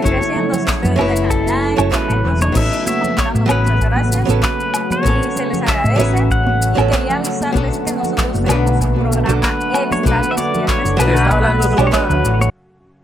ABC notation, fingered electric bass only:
X:1
M:4/4
L:1/16
Q:"Swing 16ths" 1/4=96
K:A
V:1 name="Fingered electric bass" clef=bass
F,,, z4 F,, F,,,4- F,,, F,,, z A,,, E,,,2 | A,,, z4 A,, A,,,4- A,,, A,,, z4 | A,,, z4 A,, A,,,4- A,,, A,,, z4 | B,,, z4 F,,, B,,,4- B,,, B,,, z4 |
B,,, z4 F,,, B,,,4- B,,, B,,, z D,, A,,,2 |]